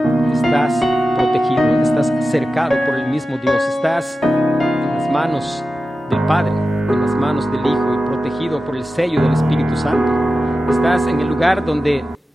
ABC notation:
X:1
M:4/4
L:1/8
Q:1/4=79
K:G#dor
V:1 name="Grand piano"
[Dd] [Ee] [Ff] [Ff] [Dd]3 [Cc]- | [Cc] [Cc]2 [Dd] [Ee]3 z | z8 | z8 |]
V:2 name="Grand piano"
[B,,D,A,]4 [B,,D,A,] z3 | z3 [C,E,B,]3 z2 | [G,,,G,,]2 [B,FG]2 [B,FG]2 z2 | [D,,,D,,]2 [B,FG]2 [B,FG]2 z2 |]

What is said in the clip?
estás protegido, estás cercado por el mismo Dios, estás en las manos del Padre, en las manos del Hijo y protegido por el sello del Espíritu Santo. Estás en el lugar donde